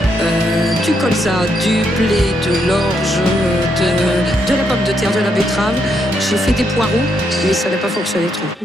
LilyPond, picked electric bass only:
\new Staff \with { instrumentName = "Picked electric bass" } { \clef bass \time 6/8 \key a \minor \tempo 4. = 56 a,,8 a,,8 g,8 a,,8 a,,8 f,,8 | e,,8 e,,8 d,8 e,,8 e,,8 b,,8 | c,8 c,8 a,8 c,8 c,8 g,8 | gis,,8 gis,,8 f,8 r4. | }